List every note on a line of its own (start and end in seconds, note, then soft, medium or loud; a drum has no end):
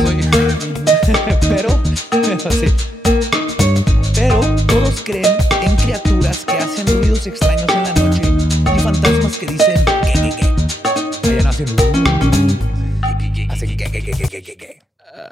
0.00 0.54 D#2 medium
0.05 0.20 D#4 medium
0.05 shaker soft
0.21 shaker soft
0.32 0.48 A#3 medium
0.32 cajon bass medium
0.32 cross-stick medium
0.32 shaker medium
0.49 shaker soft
0.60 shaker soft
0.75 cajon slap medium
0.87 1.02 D#5 loud
0.87 shaker medium
1.03 kick loud
1.03 cajon bass medium
1.03 shaker soft
1.14 1.29 G4 medium
1.14 cross-stick medium
1.14 shaker soft
1.30 kick loud
1.30 shaker soft
1.42 1.52 D#2 loud
1.42 1.57 D#4 medium
1.42 shaker medium
1.57 shaker soft
1.69 1.84 D#4 medium
1.69 kick loud
1.69 shaker soft
1.85 1.93 D#2 medium
1.85 shaker soft
1.96 shaker medium
2.12 2.23 A#3 medium
2.12 low woodblock medium
2.12 shaker soft
2.23 2.38 D#4 medium
2.23 shaker soft
2.39 shaker soft
2.50 2.66 A#3 medium
2.50 cajon bass medium
2.50 kick medium
2.50 shaker medium
2.66 kick loud
2.66 shaker soft
2.78 shaker soft
3.05 3.20 A#3 medium
3.05 kick medium
3.05 cajon bass medium
3.05 cajon slap medium
3.05 low woodblock medium
3.05 shaker medium
3.21 shaker soft
3.33 3.48 D#4 medium
3.33 cross-stick medium
3.33 shaker soft
3.49 cajon slap soft
3.49 shaker soft
3.59 3.80 G2 medium
3.59 3.74 C#5 loud
3.59 cajon bass medium
3.59 cajon slap soft
3.59 shaker medium
3.76 cajon slap medium
3.76 shaker soft
3.87 4.90 G#1 medium
3.87 4.02 D#4 medium
3.87 kick loud
3.87 cajon slap soft
3.87 shaker soft
4.03 shaker soft
4.14 shaker medium
4.30 4.41 C5 medium
4.30 kick medium
4.30 low woodblock medium
4.30 shaker soft
4.42 4.57 D#4 medium
4.42 shaker soft
4.57 shaker soft
4.69 4.84 A#3 medium
4.69 cajon bass medium
4.69 cross-stick medium
4.69 shaker medium
4.85 shaker soft
4.96 shaker soft
5.12 cajon slap medium
5.23 5.38 D#5 medium
5.23 shaker medium
5.39 kick medium
5.39 cajon bass medium
5.39 shaker soft
5.51 5.66 G4 loud
5.51 cross-stick medium
5.51 shaker soft
5.67 kick loud
5.67 shaker soft
5.78 5.89 G#1 loud
5.78 5.93 D#4 medium
5.78 shaker medium
5.94 shaker soft
6.05 6.20 D#4 medium
6.05 kick loud
6.05 shaker soft
6.21 6.29 C#2 loud
6.21 shaker soft
6.33 shaker medium
6.48 6.59 C#5 medium
6.48 low woodblock medium
6.48 shaker soft
6.59 6.75 D#4 medium
6.59 shaker soft
6.76 shaker soft
6.87 7.02 A#3 medium
6.87 cajon bass medium
6.87 kick medium
6.87 shaker medium
7.03 kick loud
7.03 shaker soft
7.14 shaker soft
7.41 7.57 D#5 medium
7.41 kick loud
7.41 cajon bass medium
7.41 cajon slap medium
7.41 shaker medium
7.57 shaker soft
7.69 7.84 G4 medium
7.69 cross-stick medium
7.69 shaker soft
7.85 cajon slap soft
7.85 shaker soft
7.96 8.16 F2 medium
7.96 8.11 D#4 medium
7.96 cajon bass medium
7.96 cajon slap soft
7.96 shaker medium
8.12 cajon slap medium
8.12 shaker soft
8.23 9.27 D#2 medium
8.23 8.38 D#4 medium
8.23 kick loud
8.23 cajon slap medium
8.23 shaker soft
8.39 shaker soft
8.50 shaker medium
8.66 8.77 C#5 medium
8.66 kick medium
8.66 low woodblock medium
8.66 shaker soft
8.78 8.93 D#4 medium
8.78 shaker soft
8.94 shaker soft
9.05 9.20 A#3 medium
9.05 cajon bass medium
9.05 cross-stick medium
9.05 shaker medium
9.21 shaker soft
9.32 shaker soft
9.48 cajon slap medium
9.59 9.75 D#5 loud
9.59 shaker medium
9.76 kick loud
9.76 cajon bass medium
9.76 shaker soft
9.87 10.02 G4 loud
9.87 cross-stick medium
9.87 shaker soft
10.03 kick medium
10.03 shaker soft
10.14 10.25 D#2 medium
10.14 10.29 D#4 medium
10.14 shaker medium
10.31 shaker soft
10.42 10.57 D#4 medium
10.42 kick loud
10.42 cajon slap medium
10.42 shaker soft
10.57 10.65 D#2 medium
10.57 shaker soft
10.69 shaker medium
10.85 10.96 C#5 medium
10.85 low woodblock medium
10.85 shaker soft
10.96 11.11 D#4 medium
10.96 shaker soft
11.12 shaker soft
11.23 11.38 A#3 medium
11.23 kick medium
11.23 cajon bass medium
11.23 shaker medium
11.39 kick loud
11.39 shaker soft
11.51 shaker soft
11.67 shaker soft
11.78 11.87 A#4 medium
11.78 cajon bass medium
11.78 kick loud
11.78 cajon slap medium
11.78 low woodblock medium
11.78 shaker medium
11.94 12.05 C#4 loud
11.94 shaker soft
12.05 12.16 C#2 loud
12.05 12.20 G4 medium
12.05 cross-stick medium
12.05 shaker soft
12.21 12.29 A#1 medium
12.21 12.31 C#4 loud
12.21 cajon slap soft
12.21 shaker soft
12.32 12.53 G2 medium
12.32 12.47 C#4 medium
12.32 cajon bass medium
12.32 cajon slap soft
12.32 shaker medium
12.49 cajon slap medium
12.49 shaker soft
12.60 14.28 G#1 medium
12.60 cajon slap soft
13.03 low woodblock medium
13.86 cajon slap medium
14.12 cajon bass medium
14.24 cajon bass medium